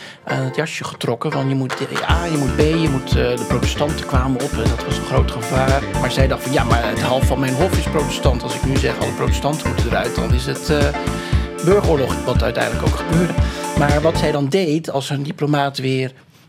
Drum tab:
CC |----------------|x---------------|----------------|----------------|
HH |----------------|--o---o---o---o-|--o---o---o---o-|--o---o---o---o-|
CP |-------------x-x|----------------|----------------|----------------|
SD |----------------|----o-------o---|--o-o-------o---|----o-------o---|
BD |----------------|o---o---o---o---|o---o---o---o---|o---o---o---o---|

CC |----------------|----------------|----------------|
HH |--o---o---o---o-|--o---o---o---o-|--o---o---o---o-|
CP |----------------|----------------|----------------|
SD |--o-o-------o---|----o-------o---|--o-o-------o---|
BD |o---o---o---o---|o---o---o---o---|o---o---o---o---|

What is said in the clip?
aan het jasje getrokken. Van je moet A, je moet B, je moet. Uh, de protestanten kwamen op en dat was een groot gevaar. Maar zij dacht van ja, maar het half van mijn hof is protestant. Als ik nu zeg alle protestanten moeten eruit, dan is het. Burgeroorlog, wat uiteindelijk ook gebeurde. Maar wat zij dan deed, als een diplomaat weer